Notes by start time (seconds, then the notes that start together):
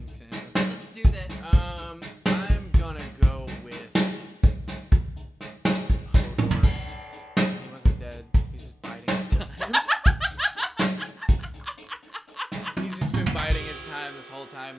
0.07 closed hi-hat
0.32 snare, closed hi-hat
0.55 snare, closed hi-hat
0.80 closed hi-hat
1.05 kick, closed hi-hat
1.29 snare, closed hi-hat
1.53 kick, closed hi-hat
1.77 closed hi-hat
2.02 snare, closed hi-hat
2.26 snare, closed hi-hat
2.50 kick, closed hi-hat
2.74 kick, closed hi-hat
2.99 snare, closed hi-hat
3.22 kick, closed hi-hat
3.47 snare, closed hi-hat
3.71 snare, closed hi-hat
3.95 snare, closed hi-hat
4.19 closed hi-hat
4.43 kick, closed hi-hat
4.68 snare, closed hi-hat
4.91 kick, closed hi-hat
5.16 closed hi-hat
5.41 snare, closed hi-hat
5.65 snare, closed hi-hat
5.90 kick, closed hi-hat
6.14 kick, snare
6.38 mid tom
6.51 floor tom
6.63 kick, crash
6.88 closed hi-hat
7.13 closed hi-hat
7.37 snare, closed hi-hat
7.62 closed hi-hat
7.86 kick, closed hi-hat
8.10 closed hi-hat
8.34 kick, closed hi-hat
8.59 closed hi-hat
8.84 snare, closed hi-hat
9.08 snare, closed hi-hat
9.32 kick, closed hi-hat
9.57 closed hi-hat
9.81 closed hi-hat
10.05 kick, closed hi-hat
10.30 closed hi-hat
10.55 closed hi-hat
10.79 snare, closed hi-hat
11.04 closed hi-hat
11.29 kick, closed hi-hat
11.54 closed hi-hat
11.77 closed hi-hat
12.02 closed hi-hat
12.27 closed hi-hat
12.52 snare
12.77 high tom
13.01 mid tom
13.14 mid tom
13.26 floor tom
13.38 floor tom
13.50 kick, ride